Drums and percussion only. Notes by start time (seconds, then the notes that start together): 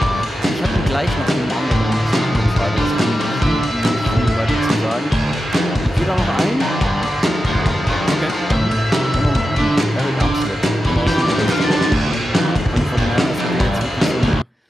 0.02 kick, ride
0.23 ride
0.43 snare, clap, ride
0.65 kick, ride
0.76 kick
0.86 kick, ride
1.07 kick, ride
1.28 snare, clap, ride
1.50 ride
1.71 kick, ride
1.92 ride
2.13 snare, clap, ride
2.35 kick, ride
2.46 kick
2.56 kick, ride
2.78 kick, ride
2.99 snare, clap, ride
3.21 ride
3.42 kick, ride
3.63 ride
3.84 snare, clap, ride
4.06 kick, ride
4.17 kick
4.27 kick, ride
4.48 kick, ride
4.70 snare, clap, ride
4.91 ride
5.12 kick, crash
5.33 ride
5.54 snare, clap, ride
5.76 kick, ride
5.86 kick
5.97 kick, ride
6.18 kick, ride
6.39 snare, clap, ride
6.60 ride
6.81 kick, ride
7.03 ride
7.23 snare, clap, ride
7.45 kick, ride
7.55 kick
7.66 kick, ride
7.87 kick, ride
8.08 snare, clap, ride
8.30 ride
8.50 kick, ride
8.71 ride
8.92 snare, clap, ride
9.14 kick, ride
9.25 kick
9.35 kick, ride
9.56 kick, ride
9.77 snare, clap, ride
9.99 ride
10.20 kick, ride
10.41 ride
10.63 snare, clap, ride
10.84 kick, ride
10.96 kick
11.07 kick, snare
11.17 snare
11.28 snare
11.38 snare
11.48 snare, clap
11.60 snare
11.70 snare
11.81 snare
11.92 kick, crash
12.13 ride
12.35 snare, ride
12.55 kick, ride
12.66 kick
12.76 kick, ride
12.97 kick, ride
13.18 snare, ride
13.40 ride
13.60 kick, ride
13.81 ride
14.01 snare, ride
14.23 kick, ride
14.33 kick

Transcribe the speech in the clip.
Ich habe ihn gleich noch in einem anderen, zu einer anderen Frage, deswegen werde ich mhm. hier nicht viel weiter zu sagen. Jeder noch ein? Okay. Mhm. Ich habe noch einen guten. Eric Armstead. Haben wir auch schon drüber gesprochen. Mhm. Von den 49ers ja, hatte jetzt wirklich gehabt, so, ein, ja.